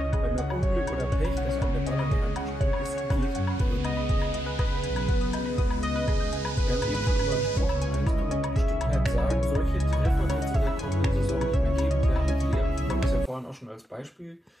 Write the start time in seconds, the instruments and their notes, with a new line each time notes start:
Already playing: double bass section C#2, ambient pad C#3 C#4 E4 C#5, felt piano C#4, soft synth lead D#5, riser
0.00 synth arpeggio sound C#5
0.13 felt piano G#4, synth arpeggio sound F#5, kick, closed hi-hat, low woodblock
0.25 synth arpeggio sound G6
0.31 ambient pad G#4
0.38 felt piano F#5, synth arpeggio sound G#5, closed hi-hat
0.50 synth arpeggio sound C#5, low woodblock
0.62 soft synth lead C#5, synth arpeggio sound C#5, felt piano C#5, kick, closed hi-hat
0.75 synth arpeggio sound F#6
0.87 double bass section B1, synth arpeggio sound G6, closed hi-hat, low woodblock
0.99 synth arpeggio sound C#6, closed hi-hat
1.07 ambient pad F#5
1.12 felt piano C#4, synth arpeggio sound F#6, kick, closed hi-hat
1.24 synth arpeggio sound C#6, closed hi-hat, low woodblock
1.37 synth arpeggio sound F#5, felt piano F#5, closed hi-hat
1.49 synth arpeggio sound C#5
1.61 double bass section C#2, felt piano C#4, synth arpeggio sound F#5, kick, closed hi-hat, low woodblock
1.74 synth arpeggio sound G6
1.86 soft synth lead D#5, synth arpeggio sound G#5, closed hi-hat
1.99 synth arpeggio sound C#5, low woodblock
2.11 felt piano G#4, synth arpeggio sound C#5, kick, closed hi-hat
2.24 synth arpeggio sound F#6
2.36 felt piano F#5, synth arpeggio sound G6, closed hi-hat, low woodblock
2.48 synth arpeggio sound C#6
2.60 soft synth lead C#5, felt piano C#5, synth arpeggio sound F#6, kick, closed hi-hat
2.73 synth arpeggio sound C#6, low woodblock
2.85 synth arpeggio sound F#5, closed hi-hat
2.98 synth arpeggio sound C#5, closed hi-hat
3.10 felt piano C#4, synth arpeggio sound F#5, kick, closed hi-hat, low woodblock
3.22 synth arpeggio sound G6, closed hi-hat
3.35 double bass section F#2, felt piano F#5, synth arpeggio sound G#5, closed hi-hat
3.47 synth arpeggio sound C#5, low woodblock
3.60 double bass section C#2, ambient pad C#3, felt piano B3, synth arpeggio sound B4, kick, closed hi-hat
3.72 synth arpeggio sound D#6
3.85 soft synth lead D#5, synth arpeggio sound G6, closed hi-hat, low woodblock
3.97 synth arpeggio sound B5
4.09 felt piano G#4, synth arpeggio sound D#6, kick, closed hi-hat
4.20 ambient pad B4, synth arpeggio sound B5, low woodblock
4.34 felt piano D#5, synth arpeggio sound D#5, closed hi-hat
4.46 synth arpeggio sound B4
4.59 soft synth lead B4, felt piano B4, synth arpeggio sound D#5, kick, closed hi-hat, low woodblock
4.71 synth arpeggio sound G6
4.84 double bass section B1, synth arpeggio sound G#5, closed hi-hat
4.96 synth arpeggio sound B4, closed hi-hat, low woodblock
5.08 felt piano B3, synth arpeggio sound B4, kick, closed hi-hat
5.21 synth arpeggio sound D#6, closed hi-hat
5.33 felt piano D#5, synth arpeggio sound G6, closed hi-hat, low woodblock
5.46 synth arpeggio sound B5
5.58 double bass section C#2, felt piano B3, synth arpeggio sound D#6, kick, closed hi-hat
5.70 synth arpeggio sound B5, low woodblock
5.83 soft synth lead D#5, synth arpeggio sound D#5, closed hi-hat
5.96 synth arpeggio sound B4
6.08 felt piano G#4, synth arpeggio sound D#5, kick, closed hi-hat, low woodblock
6.20 synth arpeggio sound G6
6.33 felt piano D#5, synth arpeggio sound G#5, closed hi-hat
6.45 synth arpeggio sound B4, low woodblock
6.57 synth arpeggio sound B4, felt piano B4, soft synth lead B4, kick, closed hi-hat
6.70 synth arpeggio sound D#6
6.82 double bass section G#1, synth arpeggio sound B4, soft synth lead B4, closed hi-hat, low woodblock
6.95 synth arpeggio sound B4, closed hi-hat
7.07 felt piano B4, synth arpeggio sound G#5, kick, closed hi-hat
7.19 synth arpeggio sound B4, closed hi-hat, low woodblock
7.32 felt piano D#5, synth arpeggio sound B5, closed hi-hat
7.45 synth arpeggio sound G#5
7.57 double bass section C#2, felt piano C#4, synth arpeggio sound C#5, soft synth lead C#5, kick, closed hi-hat
7.69 synth arpeggio sound E6, low woodblock
7.82 ambient pad C#4, synth arpeggio sound G#5, closed hi-hat
7.94 synth arpeggio sound C#6, closed hi-hat
8.06 felt piano E4, synth arpeggio sound C#5, soft synth lead D#5, kick, closed hi-hat, low woodblock
8.19 synth arpeggio sound C#5
8.31 felt piano C#4, synth arpeggio sound G#5, closed hi-hat
8.36 ambient pad C#5
8.41 ambient pad E4, synth arpeggio sound C#6, closed hi-hat, low woodblock
8.56 felt piano G#4, synth arpeggio sound E5, soft synth lead E5, kick, closed hi-hat
8.68 synth arpeggio sound E5
8.81 double bass section B1, synth arpeggio sound C#5, closed hi-hat, low woodblock
8.93 synth arpeggio sound D#5, closed hi-hat
9.05 felt piano C#4, synth arpeggio sound C#5, soft synth lead C#5, finger snap, kick, closed hi-hat
9.18 synth arpeggio sound E6, low woodblock
9.30 felt piano E4, synth arpeggio sound G#5, closed hi-hat
9.43 synth arpeggio sound C#6, closed hi-hat
9.55 double bass section C#2, felt piano C#4, synth arpeggio sound C#5, soft synth lead D#5, kick, closed hi-hat, low woodblock
9.68 synth arpeggio sound C#5
9.80 synth arpeggio sound G#5, closed hi-hat
9.92 synth arpeggio sound C#6, closed hi-hat, low woodblock
10.05 felt piano E4, synth arpeggio sound E5, soft synth lead F#5, kick, closed hi-hat
10.17 synth arpeggio sound E5
10.30 felt piano C#4, synth arpeggio sound C#5, closed hi-hat, low woodblock
10.42 synth arpeggio sound D#5, closed hi-hat
10.54 felt piano G#4, synth arpeggio sound C#5, soft synth lead E5, kick, closed hi-hat
10.67 synth arpeggio sound E6, low woodblock
10.79 double bass section F#2, soft synth lead B4, synth arpeggio sound G#5, closed hi-hat
10.92 synth arpeggio sound C#6, closed hi-hat
11.04 felt piano C#4, synth arpeggio sound C#5, finger snap, kick, closed hi-hat, low woodblock
11.16 synth arpeggio sound C#5
11.29 double bass section B1, felt piano E4, synth arpeggio sound G#5, closed hi-hat
11.41 synth arpeggio sound C#6, closed hi-hat, low woodblock
11.53 double bass section C#2, felt piano C#4, soft synth lead C#5, synth arpeggio sound E5, kick, closed hi-hat
11.66 synth arpeggio sound E5
11.78 synth arpeggio sound C#5, closed hi-hat, low woodblock
11.91 synth arpeggio sound D#5, closed hi-hat
12.03 felt piano E4, synth arpeggio sound C#5, soft synth lead D#5, kick, closed hi-hat
12.16 synth arpeggio sound E6, low woodblock
12.28 felt piano C#4, synth arpeggio sound G#5, closed hi-hat
12.40 synth arpeggio sound C#6, closed hi-hat
12.53 felt piano G#4, synth arpeggio sound C#5, soft synth lead E5, kick, closed hi-hat, low woodblock
12.65 synth arpeggio sound C#5
12.77 double bass section B1, synth arpeggio sound G#5, closed hi-hat
12.90 synth arpeggio sound C#6, closed hi-hat, low woodblock
13.02 felt piano C#4, soft synth lead C#5, synth arpeggio sound E5, finger snap, kick, closed hi-hat
13.15 synth arpeggio sound E5